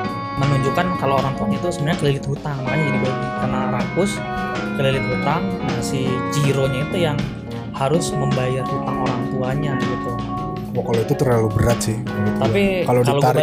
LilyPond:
<<
  \new Staff \with { instrumentName = "Flugelhorn" } { \time 7/4 \key gis \dorian \tempo 4 = 160 r1. r4 | b'4 dis''4 dis''4 b'4 dis''4 b'4 b'4 | eis'8. gis'16 eis'4 ais'4 cis''2 r2 | r1. r4 |
r1. r4 | }
  \new Staff \with { instrumentName = "Tenor saxophone" } { \time 7/4 \key gis \dorian cis'1. r4 | dis'4 fis'4 gis'4 dis'4 fis'4 eis'4 dis'4 | ais8. b16 ais4 cis'4 eis'2 r2 | r1. r4 |
r1. r4 | }
  \new Staff \with { instrumentName = "Tine electric piano" } { \time 7/4 \key gis \dorian r4 r16 <ais eis' cis''>16 <ais eis' cis''>8. r16 <ais eis' cis''>8 <ais eis' cis''>8 <ais eis' cis''>8. <ais eis' cis''>4.~ <ais eis' cis''>16 r8. <ais eis' dis''>16 | <gis fis' b'>8 <gis fis' ais'>4 r16 <gis fis' b'>8 <gis fis' b'>16 <gis fis' b'>8. <gis fis' b'>8. r16 <gis fis' b'>8 <fis gis b'>4~ <fis gis b'>16 r16 <gis fis' b'>8. | r8. <ais, gis cis'>8 <ais, gis cis'>16 <ais, gis cis'>4.~ <ais, gis cis'>16 r8. <ais, gis dis'>16 <ais, gis cis'>4.~ <ais, gis cis'>16 r4 | <cis gis fis'>8 <cis gis fis'>4 r16 <cis gis fis'>8 <cis gis gis'>16 <cis gis fis'>8. <cis gis fis'>8. r16 <cis gis fis'>8 <cis gis fis'>4~ <cis gis fis'>16 r16 <cis gis fis'>8. |
r8. <gis fis' b'>8 <gis fis' cis''>16 <gis fis' cis''>4.~ <gis fis' cis''>16 r8. <gis fis' b'>16 <gis fis' b'>4.~ <gis fis' b'>16 gis''4 | }
  \new Staff \with { instrumentName = "Fretless electric bass" } { \clef bass \time 7/4 \key gis \dorian ais,,8 r16 ais,,8. ais,,8. ais,,8. eis,16 r16 ais,,8. eis,8. ais,,8 r16 gis,16 r4 | gis,8 gis,8 r4 gis,4 eis8 r16 dis,8. fis,16 gis,16 gis,4 gis,8 fis,8 | ais,,8 gis,,4. gis,,8 r8 ais,8. ais,,8 ais,8. ais,,8. ais,8 gis,,8 r16 | cis,8 cis,8 r4 cis4 ais,8 r16 gis,,8. ais,,16 cis16 cis4 cis,8 dis,8 |
gis,,8 fis,,4. fis,,8 r8 gis,8. gis,,8 gis,8. gis,,8 b,,8 ais,,8 gis,,8 | }
  \new DrumStaff \with { instrumentName = "Drums" } \drummode { \time 7/4 <hh bd>8 hh8 <hh sn>8 hh8 <hh bd sn>8 hh8 <hh sn>8 hh8 <hh bd sn>8 hh8 <hh sn>8 hh8 r4 | <hh bd>8 hh8 <hh sn>8 hh8 <hh bd>8 hh8 <hh sn>8 hh8 <hh bd>8 <hh sn>8 <hh sn>8 hh8 <hh bd>8 hh8 | <hh bd>8 hh8 <hh sn>8 hh8 <hh bd sn>8 hh8 <hh sn>8 hh8 <hh bd>8 hh8 <hh sn>8 hh8 <hh bd>8 <hh sn>8 | <hh bd>8 hh8 <hh sn>8 hh8 <hh bd>8 hh8 <hh sn>8 hh8 <hh bd>8 hh8 <hh sn>8 hh8 <hh bd sn>8 hh8 |
<hh bd>8 <hh bd>8 <hh sn>8 hh8 <hh bd>8 <hh bd>8 <hh sn>8 hh8 <hh bd sn>8 <hh sn>8 <hh sn>8 hh8 <hh bd>8 hh8 | }
>>